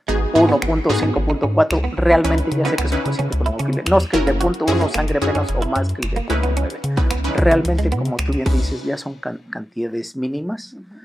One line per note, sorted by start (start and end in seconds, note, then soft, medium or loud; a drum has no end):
0.08 0.26 G#1 loud
0.08 0.17 G#3 medium
0.08 0.30 B3 medium
0.08 0.30 D#4 medium
0.08 0.30 F#4 medium
0.08 0.30 G#4 loud
0.35 0.53 G#2 loud
0.35 0.79 B3 medium
0.35 0.79 D#4 medium
0.35 0.79 F#4 medium
0.35 0.79 G#4 medium
0.35 muted clean electric guitar stroke soft
0.49 0.58 B3 medium
0.62 0.80 G#1 medium
0.62 0.71 B3 medium
0.62 finger snap loud
0.89 0.98 G#2 loud
0.89 1.77 B3 medium
0.89 1.77 D#4 medium
0.89 1.77 F#4 medium
0.89 1.77 G#4 loud
0.89 muted clean electric guitar stroke soft
1.03 1.12 G#2 medium
1.03 1.12 C#4 medium
1.16 1.34 G#1 loud
1.16 muted clean electric guitar stroke soft
1.30 1.39 D#4 medium
1.43 1.61 G#2 loud
1.43 1.52 C#4 medium
1.71 1.88 C#2 medium
1.71 finger snap loud
1.84 1.93 B3 medium
1.97 2.15 B1 medium
1.97 muted clean electric guitar stroke soft
2.11 2.20 B3 medium
2.24 2.42 C#2 loud
2.24 2.57 C#4 medium
2.24 2.34 C#4 medium
2.24 2.57 D#4 medium
2.24 2.58 E4 medium
2.24 2.58 B4 loud
2.24 closed hi-hat loud
2.38 closed hi-hat medium
2.52 2.69 C#3 medium
2.52 muted clean electric guitar stroke soft
2.52 closed hi-hat medium
2.65 2.74 B3 medium
2.65 2.87 C#4 medium
2.65 2.87 D#4 medium
2.65 2.87 E4 medium
2.65 2.87 B4 medium
2.65 closed hi-hat soft
2.78 2.96 C#2 loud
2.78 2.88 B3 medium
2.78 finger snap loud
2.78 closed hi-hat medium
2.92 3.80 C#4 medium
2.92 3.80 D#4 medium
2.92 3.80 E4 medium
2.92 3.80 B4 medium
2.92 closed hi-hat medium
3.05 3.14 C#3 loud
3.05 muted clean electric guitar stroke soft
3.05 closed hi-hat medium
3.19 3.28 C#3 loud
3.19 3.28 C#4 medium
3.19 closed hi-hat medium
3.32 3.50 C#2 loud
3.32 muted clean electric guitar stroke soft
3.32 closed hi-hat medium
3.46 3.55 E4 medium
3.46 closed hi-hat medium
3.59 3.77 C#3 medium
3.59 3.69 C#4 medium
3.59 closed hi-hat medium
3.73 closed hi-hat soft
3.86 4.04 E2 loud
3.86 finger snap loud
3.86 muted clean electric guitar stroke soft
3.86 closed hi-hat medium
4.00 closed hi-hat soft
4.13 4.49 F#1 medium
4.13 4.23 A#3 medium
4.13 4.58 C#4 medium
4.13 4.58 E4 medium
4.13 4.58 F#4 medium
4.13 4.58 A#4 loud
4.13 closed hi-hat medium
4.27 4.36 A#3 medium
4.27 closed hi-hat soft
4.41 4.50 F#4 medium
4.41 closed hi-hat medium
4.54 closed hi-hat medium
4.67 4.85 F#2 loud
4.67 5.12 C#4 medium
4.67 5.12 E4 medium
4.67 5.12 F#4 medium
4.67 5.12 G#4 loud
4.67 muted clean electric guitar stroke soft
4.67 closed hi-hat medium
4.81 4.90 A#3 medium
4.81 closed hi-hat soft
4.94 5.12 F#1 loud
4.94 5.04 A#3 medium
4.94 finger snap loud
4.94 closed hi-hat medium
5.08 closed hi-hat medium
5.21 5.31 F#2 medium
5.21 6.10 C#4 medium
5.21 6.10 E4 medium
5.21 6.10 F#4 medium
5.21 6.10 G#4 loud
5.21 muted clean electric guitar stroke soft
5.21 closed hi-hat medium
5.35 5.44 F#2 loud
5.35 5.44 C#4 medium
5.35 closed hi-hat medium
5.49 5.66 F#1 loud
5.49 muted clean electric guitar stroke soft
5.49 closed hi-hat medium
5.62 5.71 E4 medium
5.62 closed hi-hat medium
5.76 5.93 F#2 loud
5.76 5.85 C#4 medium
5.76 closed hi-hat medium
5.89 closed hi-hat soft
6.02 6.20 F#1 medium
6.02 finger snap loud
6.02 closed hi-hat medium
6.16 6.25 A#3 medium
6.16 closed hi-hat soft
6.30 6.65 C#2 loud
6.30 6.85 C#4 medium
6.30 6.85 D#4 medium
6.30 6.85 E4 medium
6.30 6.85 B4 loud
6.30 muted clean electric guitar stroke soft
6.30 closed hi-hat medium
6.43 6.52 B3 medium
6.43 closed hi-hat soft
6.57 6.66 C#4 medium
6.57 closed hi-hat medium
6.70 closed hi-hat medium
6.84 7.01 C#3 loud
6.84 muted clean electric guitar stroke soft
6.84 closed hi-hat medium
6.97 7.07 B3 medium
6.97 7.19 C#4 medium
6.97 7.19 D#4 medium
6.97 7.19 E4 medium
6.97 7.20 B4 medium
6.97 kick medium
6.97 closed hi-hat soft
7.11 7.29 C#2 medium
7.11 7.20 B3 medium
7.11 finger snap loud
7.11 closed hi-hat medium
7.24 8.12 C#4 medium
7.24 8.12 D#4 medium
7.24 8.12 E4 medium
7.24 8.13 B4 medium
7.24 closed hi-hat medium
7.38 7.47 C#3 loud
7.38 muted clean electric guitar stroke soft
7.38 kick medium
7.38 closed hi-hat medium
7.51 7.60 C#3 loud
7.51 7.61 B3 medium
7.51 closed hi-hat medium
7.65 7.94 C#2 loud
7.65 muted clean electric guitar stroke soft
7.65 closed hi-hat medium
7.79 7.88 G#3 medium
7.79 closed hi-hat medium
7.92 8.10 C#3 loud
7.92 8.01 B3 medium
7.92 closed hi-hat medium
8.05 closed hi-hat soft
8.19 8.36 C#2 medium
8.19 finger snap loud
8.19 muted clean electric guitar stroke soft
8.19 closed hi-hat medium
8.33 closed hi-hat soft
8.46 8.71 C#2 loud
8.46 8.71 C#4 medium
8.46 8.62 C#4 medium
8.46 8.71 D#4 medium
8.46 8.71 E4 medium
8.46 8.71 B4 medium
8.46 kick loud
8.46 crash medium